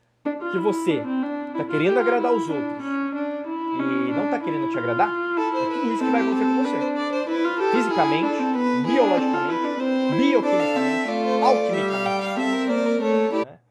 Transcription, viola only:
0.25 0.32 D4 medium
0.42 0.59 F4 medium
0.58 0.92 E4 medium
0.90 1.06 D4 medium
1.07 1.24 C4 medium
1.23 1.54 D4 medium
1.54 1.61 E4 medium
1.70 1.85 F4 medium
1.86 2.01 G4 medium
2.02 2.17 F4 medium
2.18 2.50 E4 medium
2.50 2.81 D4 medium
2.82 3.14 C#4 medium
3.15 3.46 D4 medium
3.46 3.81 E4 medium
3.79 4.10 C#4 medium
4.10 4.42 D4 medium
4.43 4.75 E4 medium
4.73 5.39 F4 medium
5.37 6.02 E4 medium
6.01 6.66 C4 medium
6.64 7.27 D4 medium
7.28 7.45 E4 medium
7.44 7.61 F4 medium
7.59 7.76 G4 medium
7.75 7.92 F4 medium
7.91 8.24 E4 medium
8.23 8.40 D4 medium
8.39 8.56 C4 medium
8.55 8.86 B3 medium
8.86 9.01 E4 medium
9.02 9.19 D4 medium
9.17 9.35 C4 medium
9.33 9.51 F4 medium
9.49 9.66 E4 medium
9.64 9.79 D4 medium
9.80 10.13 C4 medium
10.12 10.43 E4 medium
10.44 10.77 D4 medium
10.76 11.07 C4 medium
11.08 11.71 A3 medium
11.72 12.38 G3 medium
12.37 12.70 C4 medium
12.68 13.00 A#3 medium
13.01 13.32 A3 medium
13.32 13.44 E4 medium

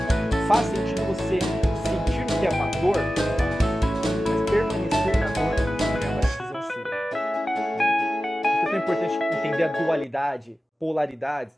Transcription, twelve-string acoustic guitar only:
0.07 0.31 A3 medium
0.07 0.31 E4 medium
0.07 0.30 F#4 medium
0.07 0.29 C#5 medium
0.30 0.52 E4 soft
0.30 0.52 F#4 soft
0.30 0.53 C#5 medium
0.52 0.96 A3 medium
0.52 0.98 E4 medium
0.52 0.98 F#4 medium
0.52 0.98 C#5 medium
0.98 1.20 A3 medium
0.98 1.20 E4 medium
0.98 1.19 F#4 medium
0.98 1.18 C#5 medium
1.19 1.40 E4 medium
1.19 1.40 F#4 medium
1.19 1.41 C#5 medium
1.40 1.63 A3 medium
1.40 1.62 E4 medium
1.40 1.63 F#4 medium
1.40 1.62 C#5 medium
1.62 1.84 B3 soft
1.62 1.83 E4 medium
1.62 1.84 G#4 medium
1.62 1.85 B4 medium
1.84 2.07 G#2 medium
1.84 2.08 E3 medium
1.84 2.07 B3 medium
1.84 2.06 E4 medium
1.84 2.06 G#4 medium
1.84 2.05 B4 medium
2.06 2.29 B3 medium
2.06 2.29 E4 medium
2.06 2.29 G#4 medium
2.06 2.29 B4 medium
2.29 2.73 G#2 medium
2.29 3.17 E3 medium
2.29 2.72 B3 medium
2.29 2.74 E4 medium
2.29 2.73 G#4 medium
2.29 2.74 B4 medium
2.74 2.95 B3 medium
2.74 2.94 E4 medium
2.74 2.93 G#4 medium
2.74 2.93 B4 medium
2.94 3.17 B3 soft
2.94 3.17 E4 soft
2.94 3.17 G#4 medium
2.94 3.17 B4 soft
3.16 3.39 G#2 medium
3.16 3.39 E3 medium
3.16 3.38 B3 medium
3.16 3.38 E4 medium
3.16 3.37 G#4 medium
3.16 3.37 B4 medium
3.38 3.59 B3 soft
3.38 3.59 E4 medium
3.38 3.60 G#4 soft
3.38 3.60 B4 medium
3.60 3.82 A3 medium
3.60 3.83 E4 medium
3.60 3.81 F#4 medium
3.60 3.81 C#5 medium
3.82 4.04 E4 soft
3.82 4.05 F#4 soft
3.82 4.04 C#5 medium
4.05 4.47 A3 medium
4.05 4.48 E4 medium
4.05 4.48 F#4 medium
4.05 4.48 C#5 medium
4.48 4.70 A3 medium
4.48 4.70 E4 medium
4.48 4.71 F#4 medium
4.48 4.71 C#5 medium
4.72 4.92 E4 soft
4.72 4.94 F#4 soft
4.72 4.93 C#5 medium
4.94 5.15 A3 medium
4.94 5.15 E4 medium
4.94 5.15 F#4 medium
4.94 5.15 C#5 medium
5.15 5.36 B3 soft
5.15 5.36 E4 medium
5.15 5.36 G#4 medium
5.15 5.37 B4 medium
5.36 5.58 G#2 medium
5.36 5.59 E3 medium
5.36 5.59 B3 medium
5.36 5.59 E4 medium
5.36 5.58 G#4 medium
5.36 5.58 B4 medium
5.59 5.79 B3 soft
5.59 5.79 E4 soft
5.59 5.80 G#4 soft
5.59 5.79 B4 medium
5.80 6.24 G#2 medium
5.80 6.24 E3 medium
5.80 6.24 B3 medium
5.80 6.24 E4 medium
5.80 6.24 G#4 medium
5.80 6.24 B4 medium
7.11 7.33 A3 medium
7.11 7.33 C#4 medium
7.11 7.34 E4 medium
7.11 7.33 G#4 medium
7.34 7.55 C#4 soft
7.34 7.56 E4 soft
7.34 7.55 G#4 medium
7.55 7.77 A3 medium
7.55 7.77 C#4 medium
7.55 7.77 E4 medium
7.55 7.76 G#4 medium
7.77 7.99 C#4 soft
7.77 7.99 E4 soft
7.77 7.99 G#4 medium
7.99 8.42 A3 medium
7.99 8.43 C#4 medium
7.99 8.44 E4 medium
7.99 8.45 G#4 medium
8.43 8.65 A3 medium
8.43 8.65 C#4 medium
8.43 8.65 E4 medium
8.43 8.64 G#4 medium
8.65 8.86 C#4 medium
8.65 8.87 E4 medium
8.65 8.87 G#4 medium
8.87 9.08 A3 medium
8.87 9.08 C#4 medium
8.87 9.08 E4 medium
8.87 9.07 G#4 loud
9.08 9.31 C#4 soft
9.08 9.31 E4 medium
9.08 9.30 G#4 medium
9.32 9.52 A3 medium
9.32 9.53 C#4 medium
9.32 9.53 E4 medium
9.32 9.52 G#4 loud
9.53 9.74 C#4 soft
9.53 9.74 E4 medium
9.53 9.74 G#4 medium
9.74 10.04 A3 medium
9.74 10.04 C#4 medium
9.74 10.04 E4 medium
9.74 10.04 G#4 medium

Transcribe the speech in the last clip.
Faz sentido você sentir o que é uma dor? Faz. Mas permanecer na dor já é uma decisão sua. Né? Por isso que é tão importante entender a dualidade, polaridades.